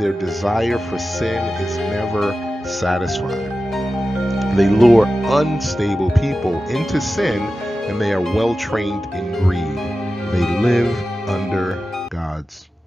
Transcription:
X:1
M:7/8
L:1/8
Q:1/4=139
K:Ab
V:1 name="Violin"
z f z a z3 | z f z a z3 | z f z b z3 | z f z b z3 |
z a z c' z3 | z a z c' z3 | z f z a z2 e' | z f z a z2 e' |]
V:2 name="Marimba"
z A g e g c g | z A g e g c g | f B g e g c g | f B g e g c g |
e B a d a c a | e B a d a c a | f A g e g c g | f A g e g c g |]
V:3 name="Violin section"
[Ae]6- [Ae]- | [Ae]6 z | [Be]6- [Be]- | [Be]6 z |
[Ad]6- [Ad]- | [Ad]6 z | [Gc]6- [Gc]- | [Gc]6 z |]
V:4 name="Vibraphone"
G z2 C z F z | G z2 C z F z | G z G C z F z | G z G C z F z |
A z A C z E z | A z A C z E z | G z G C z F z | G z G C z F z |]
V:5 name="Cello" clef=bass
F,,6- F,,- | F,,6- F,, | C,,6- C,,- | C,,6- C,, |
E,,6- E,,- | E,,6- E,, | A,,6- A,,- | A,,6- A,, |]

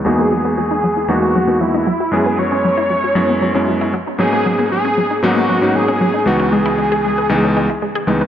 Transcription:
X:1
M:4/4
L:1/16
Q:1/4=116
K:G#m
V:1 name="Analog synth lead"
G4 G4 F4 E4 | G2 c12 z2 | G4 G4 F4 G4 | F2 G12 z2 |]
V:2 name="Electric grand piano"
[E,,G,A,B,DF]8 [E,,G,A,B,DF]3 [E,,G,A,B,DF]3 z2 | [F,,G,B,CE]8 [F,,G,B,CE]3 [F,,G,B,CE]3 z2 | [G,,F,A,B,CD]8 [G,,F,A,B,CD]3 [G,,F,A,B,CD]4- [G,,F,A,B,CD] | [C,,E,G,B,D]8 [C,,E,G,B,D]3 z3 [C,,E,G,B,D]2 |]
V:3 name="Synth arpeggio sound"
F, A, F, B, F, D F, E F, A, F, B, F, D F, F | F, B, F, C F, E F, F F, B, F, C F, E F, D | F, A, F, B, F, C F, D F, A, F, B, F, C F, D | G, C G, E G, G G, B G, C G, E G, G G, B |]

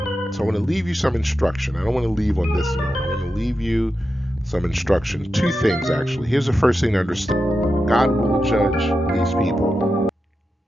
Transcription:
X:1
M:4/4
L:1/8
Q:"Swing" 1/4=166
K:Bbmix
V:1 name="Tonewheel organ"
_c z6 z | z4 z A B d | c z6 z | z4 z c d f |
e z6 z | D E F2 A G3 | G2 F2 E2 G2 |]
V:2 name="Tonewheel organ"
z8 | z8 | z8 | z8 |
z8 | [F,A,]2 [A,D]2 [CD] [CD]3 | [B,_D]2 [B,D]2 [G,B,]2 [B,D]2 |]
V:3 name="Tonewheel organ" clef=bass
G,,2 _G,,2 F,,2 D,,2 | C,,2 B,,,2 D,,2 C,,2 | F,,,2 G,,,2 =A,,,2 C,,2 | B,,,2 (3F,, D,, B,,, G,,2 =B,,2 |
C,2 B,,2 F,,2 G,,2 | B,,,2 D,, D,, C,,2 B,,,2 | E,,2 F,,2 G,,2 A,, A,, |]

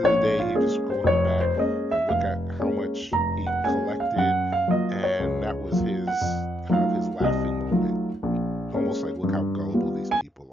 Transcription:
X:1
M:4/4
L:1/8
Q:"Swing" 1/4=118
K:Bbm
V:1 name="Grand piano"
d F A c d c e =e | f z3 b g a f | g f e d3 z g- | g2 f2 e2 z2 |
z6 z a |]
V:2 name="Grand piano" clef=bass
B,,,2 [A,B,D] z [F,,,F,,]2 [A,B,D] z | F,,,2 [A,B,D] z F,,,2 [A,B,D] z | G,,2 [G,B,F] z D,,2 [G,B,F] z | F,,2 [G,=A,EF] z [C,,C,]2 [G,A,EF] z |
B,,,2 [A,B,D] z =G,,2 [=G,=B,F] z |]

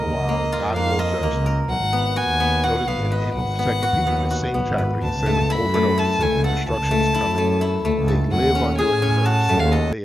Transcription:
X:1
M:7/8
L:1/16
Q:1/4=127
K:Cblyd
V:1 name="Violin"
e6 f2 e4- e/2 z3/2 | ^f4 a4 f2 =f3/2 f/2 ^d2 | ^f12 z2 | =a4 c'4 a2 _a2 ^f2 |
=a12 z2 | g4 a4 =a3 f e2 |]
V:2 name="Guzheng"
z2 B,2 F2 B,2 F2 B,2 B2 | z2 =B,2 ^F2 B,2 F2 B,2 =B2 | z2 =B,2 ^F2 B,2 F2 B,2 =B2 | z2 =A,2 =E2 A,2 E2 A,2 =A2 |
z2 =A,2 =E2 A,2 E2 A,2 =A2 | z2 D2 A2 D2 G2 =A,2 =A2 |]
V:3 name="Double bass" clef=bass
E,, D,,4 F,,4- F,, E,, D,,3 | =B,,, A,,,4 ^D,,4- D,, B,,, A,,,3 | =B,,, A,,,4 ^D,,4- D,, B,,, A,,,3 | =D,, _D,,4 ^F,,4- F,, =D,, _D,,3 |
=D,, _D,,4 ^F,,4- F,, =D,, _D,,3 | G,, E,,4 =A,,4- A,, G,, E,,3 |]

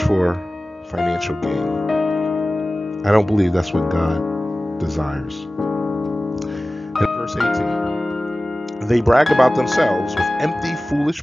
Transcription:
X:1
M:4/4
L:1/8
Q:1/4=65
K:Fm
V:1 name="Grand piano"
[Ee]2 [Ff]2 [Ee]4- | [Ee]6 z [ee'] | [ff']4 [aa'] [aa'] [aa']2 |]
V:2 name="Grand piano" clef=bass
z3 [E,A,D] z4 | [E,A,D]4 [E,A,D] z3 | [F,A,E] z3 [F,A,E] z3 |]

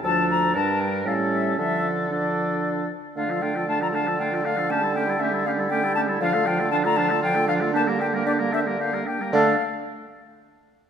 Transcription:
X:1
M:3/4
L:1/16
Q:1/4=116
K:Dm
V:1 name="Flute"
a2 b2 a2 g2 f2 e2 | e3 z d6 z2 | f2 g2 a b a2 g2 f2 | a2 g2 e2 f2 g2 a2 |
f2 g2 a b a2 g2 f2 | a2 g2 d2 e2 f2 g2 | f2 z8 z2 |]
V:2 name="Oboe"
A4 B4 A4 | A4 A6 z2 | F A F A F A F A F A F A | G A G A G A G A G A G A |
F A F A F A F A F A F A | G B G B G B G B G B G B | A2 z8 z2 |]
V:3 name="Clarinet"
D4 D4 ^C4 | D4 D6 z2 | D F D F D F D F D F D F | ^C E C E C E C E C E C E |
D F D F D F D F D F D F | D B, D B, D B, D B, D B, D B, | D2 z8 z2 |]
V:4 name="French horn" clef=bass
F,4 G,4 G,4 | F,4 F,6 z2 | A, F, A, F, A, F, A, F, A, F, A, F, | A, G, A, G, A, G, A, G, A, G, A, G, |
F, A, F, A, F, A, F, A, F, A, F, A, | B, G, B, G, B, G, B, G, B, G, B, G, | A,2 z8 z2 |]
V:5 name="Bassoon" clef=bass
D,,4 G,,4 A,,4 | D,8- D,2 z2 | D,12- | D,12 |
D,12- | D,8- D,2 z2 | D,2 z8 z2 |]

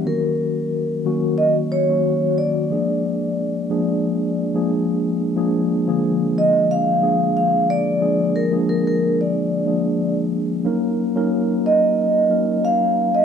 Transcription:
X:1
M:4/4
L:1/16
Q:"Swing 16ths" 1/4=91
K:Bbphr
V:1 name="Vibraphone"
B8 e2 d4 =d2- | =d12 z4 | z6 e2 f4 f2 =d2- | =d2 B2 B B2 d6 z3 |
z6 e6 f3 e |]
V:2 name="Tine electric piano"
[E,G,B,DG]4- [E,G,B,DG] z [E,G,B,DG]4 z [E,G,B,DG]4 z | [F,A,B,=DA]4- [F,A,B,DA] z [F,A,B,DA]4 z [F,A,B,DA]4 z | [F,A,B,=DA]2 z [=D,F,A,B,A]6 z [F,A,B,DA]4- [F,A,B,DA] z | [F,A,B,=DA]2 z [F,A,B,DA]6 z [F,A,B,DA]4- [F,A,B,DA] z |
[G,B,DEB]2 z [G,B,DEB]6 z [G,B,DEB]4- [G,B,DEB] z |]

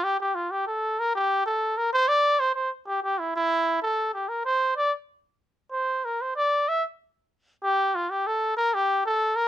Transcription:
X:1
M:12/8
L:1/8
Q:3/8=127
K:Gdor
V:1 name="Muted trumpet"
G G F G A2 B G2 A2 B | c d2 c c z G G E E3 | A2 G B c2 d z4 z | c2 B c d2 e z4 z |
G2 F G A2 B G2 A2 B |]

